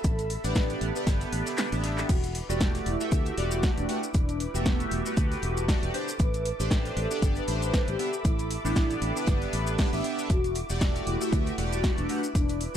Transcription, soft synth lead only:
0.04 A4
0.44 B4
2.09 F#4
2.86 E4
3.26 F#4
3.52 F#4
3.78 D4
4.14 D4
4.55 B3
6.20 B4
6.97 A4
7.37 B4
7.62 B4
7.88 G4
8.25 E4
8.65 E4
10.30 F#4
11.07 E4
11.47 F#4
11.72 F#4
11.98 D4
12.35 D4

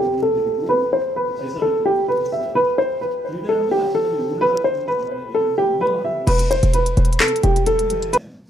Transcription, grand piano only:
0.00 G4
0.22 A4
0.69 B4
0.93 C5
1.16 B4
1.62 A4
1.85 G4
2.08 B4
2.32 E5
2.55 B4
2.78 C5
3.01 B4
3.49 A4
3.71 G4
3.95 A4
4.41 B4
4.64 C5
4.88 B4
5.35 A4
5.58 G4
5.81 B4
6.04 E5
6.27 B4
6.51 C5
6.74 B4
7.20 A4
7.43 G4
7.67 A4
8.13 B4

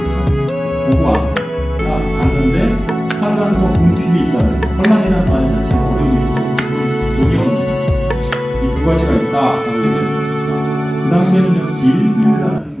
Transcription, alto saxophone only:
Already playing: G#4
0.49 C#5
1.36 B4
1.79 A4
6.59 A4
7.38 C5
7.46 C#5
8.11 B4
8.33 B4
8.76 A4

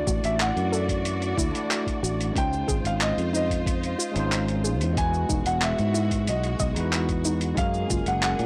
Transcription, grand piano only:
Already playing: D5
0.25 E5
0.42 F#5
0.74 D5
2.38 G5
2.86 F5
3.02 D#5
3.36 D#5
4.98 G#5
5.47 F#5
5.63 E5
6.29 D#5
7.58 F5
8.08 F#5
8.24 F#5

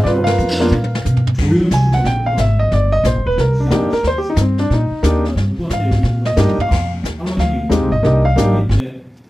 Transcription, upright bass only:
0.05 G2
0.38 F2
0.71 A#2
1.05 B2
1.38 G2
1.59 muted upright bass stroke
1.71 C2
2.04 A#1
2.37 G#1
2.72 G1
3.04 A#1
3.15 G1
3.26 D#1
3.38 C2
3.71 F2
3.92 muted upright bass stroke
4.03 D#2
4.36 G2
4.70 A#2
4.91 muted upright bass stroke
5.03 D#2
5.36 G2
5.57 muted upright bass stroke
5.70 G#2
6.03 A#2
6.37 G2
6.58 muted upright bass stroke
6.71 F2
7.04 D#2
7.37 D2
7.70 D#2
7.81 C2
7.92 G#1
8.03 C2
8.36 G#1
8.69 G1

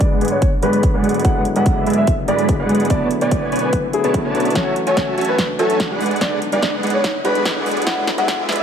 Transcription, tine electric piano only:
Already playing: D3 F#3 G#3 B3 D4
0.62 D3 F#3 G#3 B3 F#4
1.23 D3 F#3 G#3 B3
1.27 E4
2.26 D3 F#3 G#3 B3
2.30 E4
2.88 D3 F#3 A3 B3
2.92 E4
3.93 D3 F#3 A3 B3 E4
4.34 D3 F#3 A3 B3 F#4
4.54 E3 F#3 A3 C#4 F#4
5.58 E3 F#3 A3 C#4 F#4
6.19 D3 F#3 G#3 B3
6.23 D4
7.24 D3 F#3 G#3 B3 F#4
7.85 D3 F#3 G#3 B3 E4

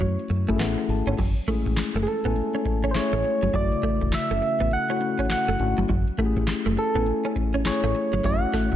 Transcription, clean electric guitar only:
0.01 F#3
0.30 muted clean electric guitar stroke
0.49 A3
0.60 B3
0.78 muted clean electric guitar stroke
1.07 C#4
1.19 F#3
1.48 A3
1.66 muted clean electric guitar stroke
1.96 A3
2.07 muted clean electric guitar stroke
2.25 B3
2.55 C#4
2.66 muted clean electric guitar stroke
2.84 C#4
3.13 A3
3.24 muted clean electric guitar stroke
3.43 F#3
3.54 F#3
3.83 A3
4.01 muted clean electric guitar stroke
4.31 A3
4.42 muted clean electric guitar stroke
4.60 B3
4.90 C#4
5.01 muted clean electric guitar stroke
5.19 C#4
5.48 A3
5.60 muted clean electric guitar stroke
5.78 F#3
5.89 F#3
6.19 A3
6.37 muted clean electric guitar stroke
6.66 A3
6.77 muted clean electric guitar stroke
6.96 B3
7.25 C#4
7.36 muted clean electric guitar stroke
7.54 C#4
7.84 A3
7.95 muted clean electric guitar stroke
8.13 F#3
8.24 F#3
8.54 A3
8.72 muted clean electric guitar stroke

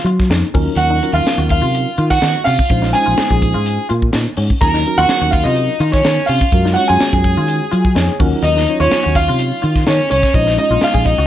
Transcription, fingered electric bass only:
0.04 F#3
0.29 F2
0.55 D#2
0.76 D#2
1.13 D#2
1.38 D#2
1.62 C3
1.98 D#3
2.22 D#3
2.47 C3
2.70 A#1
3.08 A#1
3.19 muted fingered electric bass stroke
3.30 A#1
3.55 G#2
3.90 A#2
4.14 A#2
4.37 G#2
4.61 D#2
4.98 D#2
5.09 muted fingered electric bass stroke
5.21 D#2
5.45 C3
5.80 D#3
6.05 D#3
6.29 C3
6.53 F#2
6.90 F#2
7.01 muted fingered electric bass stroke
7.13 F#2
7.37 D#3
7.73 F#3
7.96 F2
8.20 D#2
8.43 D#2
8.80 D#2
9.06 D#2
9.29 C3
9.64 D#3
9.88 D#3
10.12 C2
10.34 A#1
10.70 A#1
10.94 A#1
11.18 C#2

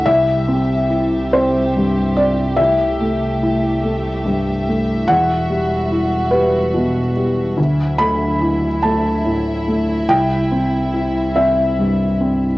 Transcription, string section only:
Already playing: E5
0.06 G3 G4
2.59 A3 E5
5.06 G3 F#4
7.58 F#3 E4 E5
10.08 G3

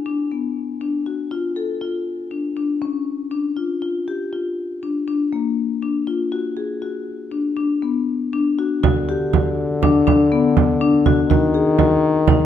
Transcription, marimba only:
0.06 D4
0.32 B3
0.81 D4
1.06 F#4
1.31 F4
1.56 A4
1.81 F4
2.31 D4
2.57 D4
2.82 C#4
3.31 D4
3.57 F4
3.82 F4
4.08 G4
4.33 F4
4.83 D4
5.08 D4
5.33 A#3
5.82 D4
6.07 F4
6.32 F#4
6.57 G#4
6.82 F#4
7.32 D4
7.57 D4
7.82 B3
8.33 D4
8.59 F#4
8.83 F#4
9.09 G4
9.33 F#4
9.83 D4
10.07 D4
10.32 B3
10.81 D4
11.06 F#4
11.30 F#4
11.54 G#4
11.79 F#4
12.28 D#4

